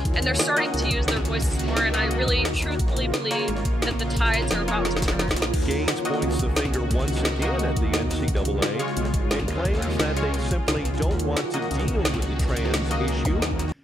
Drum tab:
CC |------------------------------------------------|------------------------------------------------|------------------------------------------------|------------------------------------------------|
HH |x-----x-----x-----x-----x-----x-----x--x--x-----|x-----x-----x-----x-----x-----x-----x-----x-----|x-----x-----x-----x-----x-----x-----x--x--x-----|x-----x-----x-----x-----x-----x-----x-----x-----|
SD |---o--------o--------o-----o--------o--o--o-----|---o-----o--o-----------------------o-----o--o--|---o--------o-----o--o-----o--------o--o--o-----|---o-----o--o-----o-----o---o-o-o---o--oo-o-o---|
BD |o-----------------------------o--------o--------|o-----------------------------o--------o--------|o-----------------------------o--------o--------|o-----------------------------o--------o--------|

CC |x-----------------------------------------------|------------------------------------------------|------------------------------------------------|------------------------------------------------|
HH |x-----x-----x-----x-----x-----x-----x--x--x-----|x-----x-----x-----x-----x-----x-----x-----x-----|x-----x-----x-----x-----x-----x-----x--x--x-----|x-----x-----x-----x-----x-----x-----x-----x-----|
SD |---o--------o--------o-----o--------o--o--o-----|---o-----o--o-----------------------o-----o--o--|---o--------o--------o-----o--------o--o--o-----|---o-----o--o-----------------------o-----o--o--|
BD |o-----------------------------o--------o--------|o-----------------------------o--------o--------|o-----------------------------o--------o--------|o-----------------------------o--------o--------|

CC |------------------------------------------------|------------------------------------------------|
HH |x-----x-----x-----x-----x-----x-----x--x--x-----|x-----x-----x-----x-----x-----x-----x-----x-----|
SD |---o--------o--------o-----o--------o--o--o-----|---o-----o--o-----------------------o-----o--o--|
BD |o-----------------------------o--------o--------|o-----------------------------o--------o--------|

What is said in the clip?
and they're starting to use their voices more and i really truthfully believe that the tides are about to turn. Gaines points the finger once again at the ncaa and claims that they simply don't want to deal with the trans issue